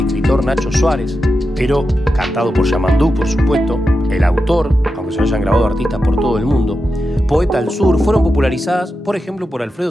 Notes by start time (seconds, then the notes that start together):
Already playing: E1 C#3 E3 G#3 E4 G#4
0.09 shaker
0.24 F#1 F#3 A3 C#4 F#4 A4, kick, shaker
0.42 shaker
0.57 cross-stick, closed hi-hat, shaker
0.75 A3 C#4 F#4, kick, shaker
0.91 shaker
1.08 shaker
1.23 E1 A3 C#4 F#4, kick, closed hi-hat, shaker
1.41 shaker
1.56 F#1, shaker
1.74 shaker
1.89 kick, closed hi-hat, shaker
2.07 F#1, kick, cross-stick, shaker
2.22 clap, shaker
2.40 shaker
2.55 G#1 A3 C#4 F#4, closed hi-hat, shaker
2.73 cross-stick, shaker
2.88 A1 C#3 E3 A3 C#4 E4, kick, shaker
3.06 shaker
3.21 cross-stick, closed hi-hat, shaker
3.38 A3 C#4 E4, kick, shaker
3.54 E4, shaker
3.72 shaker
3.87 G#1 A3 C#4 E4, kick, closed hi-hat, shaker
4.04 shaker
4.20 A1, kick, shaker
4.38 cross-stick, shaker
4.53 closed hi-hat, shaker
4.71 A1, kick, shaker
4.86 cross-stick, clap, shaker
5.04 shaker
5.19 F#1 A3 C#4 E4, closed hi-hat, shaker
5.37 shaker
5.52 E1 B2 G#3 B3 E4 G#4 B4, kick, shaker
5.69 shaker
5.85 cross-stick, closed hi-hat, shaker
6.02 G#3 B3 E4, kick, shaker
6.18 G#4, shaker
6.36 shaker
6.51 F#1 G#3 B3 E4, kick, closed hi-hat, shaker
6.68 shaker
6.84 E1, shaker
7.02 shaker
7.17 kick, closed hi-hat, shaker
7.34 E1, kick, cross-stick, shaker
7.50 F#4, snare, shaker
7.67 snare, shaker
7.83 B1 G#3 B3 E4, snare, closed hi-hat, shaker
8.00 snare, shaker
8.15 C#2 G#3 C#4 E4, kick, crash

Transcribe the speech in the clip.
escritor Nacho Suárez, pero cantado por Yamandú, por supuesto, el autor, aunque se lo hayan grabado artistas por todo el mundo, Poeta al Sur, fueron popularizadas, por ejemplo, por Alfredo